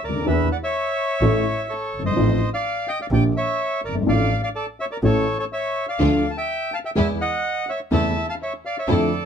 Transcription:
0.03 D2 A#4 D5
0.09 C#2
0.15 D2
0.21 D#2
0.26 E2 E3 B3 D4 G#4 B4 E5
0.52 D5 F#5
0.64 C#5 E5
1.21 A1 A2 E3 A3 C#4 A4
1.69 A4 C#5
1.93 G1
1.99 F#1
2.04 G1 C5 D#5
2.10 G#1
2.16 A1 A2 F3 C4 D#4 A4
2.54 D5 F5
2.88 D#5 G5
3.02 D5 F5
3.10 A#1 A#2 F3 A#3 D4 G4 D5 G5
3.37 C#5 E5
3.83 G1 A#4 D5
3.88 F#1
3.94 G1
4.01 G#1
4.06 A1 A2 F3 A3 D4 A4 D5 F5
4.44 D5 F5
4.55 A4 D5
4.80 C#5 E5
4.91 A#4 D5
5.03 A1 A2 E3 A3 C#4 A4 C#5
5.39 A4 C#5
5.53 C#5 E5
5.89 D5 F5
5.99 D2 D3 F3 A3 D4 F4 A4
6.30 A5
6.37 E5 G5
6.73 F5 A5
6.85 E5 G5
6.95 E2 E3 G#3 B3 E4 G#4 E5 G#5
7.21 D#5 F#5
7.69 C#5 E5
7.91 E2 C#3 E3 A3 C#4 E4 E5 A5
8.29 F5 A5
8.43 C#5 E5
8.65 D5 F5
8.79 C#5 E5
8.87 F2 D3 F3 A3 D4 E4
8.91 A4 D5

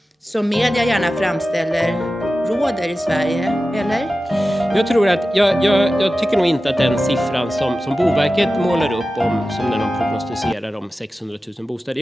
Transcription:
0.53 D#1 D#2 C5
0.75 A#4
0.96 D#4 G4 C5
1.17 D5
1.39 D#5
1.71 D5
1.80 A#1 A#2 C5
2.00 A#4
2.21 D#4 G4 D#5
2.53 D5
2.64 F5
2.96 D#5
3.07 F1 F2 D5
3.47 D4 G#4 F5
3.80 G#5
3.89 G5
4.10 F5
4.29 G1 G2 D#5
4.60 F5
4.70 A#3 A#4 G5
4.90 F5
5.10 D#5
5.41 G5
5.50 F1 F2 D5
5.70 C5
5.92 C4 G#4 D5
6.12 D#5
6.34 F5
6.67 D#5
6.77 C1 C2 D5
6.97 C5
7.17 C4 G#4 F5
7.49 D#5
7.58 G5
7.90 F5
8.00 G1 G2 E5
8.07 F5
8.12 E5
8.39 A#3 A#4 G5
8.69 A#5
8.80 A5
9.01 G5
9.20 G#1 G#2 F5
9.50 G5
9.60 C4 G#4 G#5
9.80 G5
10.00 F5
10.32 G#5
10.42 D#1 D#2 G5

